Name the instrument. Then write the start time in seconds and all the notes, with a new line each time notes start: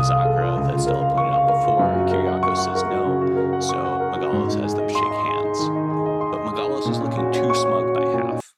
grand piano
Already playing: C2 F4 A4 F5 D#6
0.09 F5
0.25 A4
0.41 F4
0.57 C#2
0.72 F4
0.87 A#4
1.02 F5
1.18 C#6
1.32 F5
1.48 A#4
1.63 F4
1.79 F#2
1.95 F#4
2.11 A#4
2.26 F#5
2.43 C#6
2.59 F#5
2.75 A#4
2.90 F#4
3.06 C#3
3.21 F#4
3.37 A#4
3.53 F#5
3.69 C#6
3.85 F#5
4.00 A#4
4.16 F#4
4.33 G#2
4.47 D#4
4.63 G#4
4.79 D#5
4.95 C6
5.11 D#5
5.28 G#4
5.43 D#4
5.59 D#3
5.75 D#4
5.91 G#4
6.06 D#5
6.21 C6
6.37 D#5
6.53 G#4
6.68 D#4
6.85 A#2
7.01 C#4
7.17 F#4
7.34 C#5
7.50 C#6
7.65 C#5
7.82 F#4
7.97 C#4
8.13 A#2
8.30 D#4